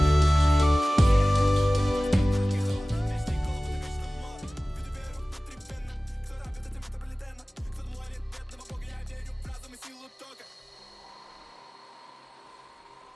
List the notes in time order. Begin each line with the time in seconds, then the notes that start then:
Already playing: D2 D3 D4 F#4 A4 D5 E5
0.02 tambourine
0.22 D3 D4 F#4 A4, ride
0.40 tambourine
0.60 D4 F#4 A4 D5, ride
0.98 G1 G3 B3 D4 G4 B4 D5, kick, ride, tambourine
1.35 B3 B4, ride
1.41 D4
1.56 tambourine
1.75 G3 B3 D4 B4, ride
1.95 tambourine
2.13 G2 B3, kick, snare, ride, tambourine
2.17 G3 D4 B4
2.32 tambourine
2.51 G3, ride
2.56 B3 D4 B4
2.70 tambourine
2.89 A1 B3 B4 F#5, ride
2.94 D4
3.27 D2 D3 D4 F#4 A4 D5, kick, ride, tambourine
3.66 F#4 A4, ride
3.70 D4
3.86 tambourine
4.04 D3 D4 F#4 A4, ride
4.25 tambourine
4.42 D2 D3 D4 F#4 A4 E5, kick, snare, ride, tambourine
4.63 tambourine
4.79 D3 D4 F#4 A4, ride
5.00 tambourine
5.18 D4 F#4 A4 D5, ride
5.57 G1 G3 B3 D4 G4 B4 D5 G5, kick, ride, tambourine
5.96 B3 D4 B4, ride
6.16 tambourine
6.34 G3 B3 D4, ride
6.39 B4
6.71 G2 G3 B3 D4 B4, kick, snare, ride, tambourine
7.10 G3 B3 D4 B4, ride, tambourine
7.31 tambourine
7.48 G1 B3 D4 B4, ride, tambourine